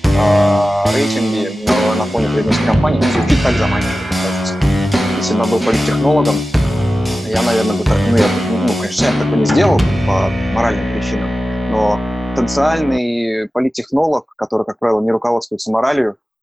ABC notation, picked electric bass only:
X:1
M:4/4
L:1/8
Q:"Swing" 1/4=74
K:Bm
V:1 name="Picked electric bass" clef=bass
G,,2 A,,2 F,, D,, A,,,2 | B,,,2 F,, G,, F,,2 D,,2 | B,,,2 F,, G,, F,,2 D,,2 | B,,,8 |]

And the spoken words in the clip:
э, рейтинги на, на фоне президентской кампании, ну, звучит так заманчиво, мне кажется. Если бы я был политтехнологом, я, наверное, бы, ну, я бы, ну, конечно, я бы такого не сделал бы по моральным причинам, но потенциальный политтехнолог, который, как правило, не руководствуется моралью,